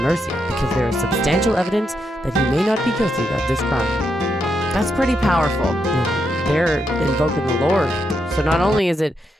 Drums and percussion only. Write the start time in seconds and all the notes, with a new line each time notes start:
0.10 short guiro
0.30 high bongo, high conga, long guiro
0.50 high conga
0.71 high bongo, low bongo, high conga, short guiro
0.91 high conga, short guiro
1.12 low bongo, high conga, long guiro
1.32 low bongo, high conga, long guiro
2.35 low bongo, high conga, long guiro
2.76 high bongo, high conga, long guiro
2.97 high bongo, high conga
3.18 high bongo, high conga, short guiro
3.38 high bongo, high conga, short guiro
3.58 high bongo, high conga, long guiro
3.79 high conga
3.99 high bongo, low bongo, high conga, short guiro
4.20 high bongo, high conga, short guiro
4.41 high bongo, high conga, long guiro
4.61 high bongo, high conga
4.82 high bongo, high conga, short guiro
5.02 high bongo, high conga, short guiro
5.23 high bongo, high conga, low conga, long guiro
5.64 high bongo, low bongo, high conga, short guiro
5.84 high bongo, high conga, short guiro
6.04 high bongo, high conga, long guiro
6.25 high bongo, high conga
6.46 high bongo, high conga, short guiro
6.66 high bongo, high conga, short guiro
6.87 high bongo, high conga, long guiro
7.07 high conga
7.28 high bongo, low bongo, high conga, short guiro
7.49 high bongo, short guiro
7.69 high bongo, high conga, long guiro
7.89 high bongo, high conga
8.10 high bongo, high conga, short guiro
8.31 high bongo, high conga, short guiro
8.51 high bongo, high conga, low conga, long guiro
8.65 high bongo
8.72 high conga, low conga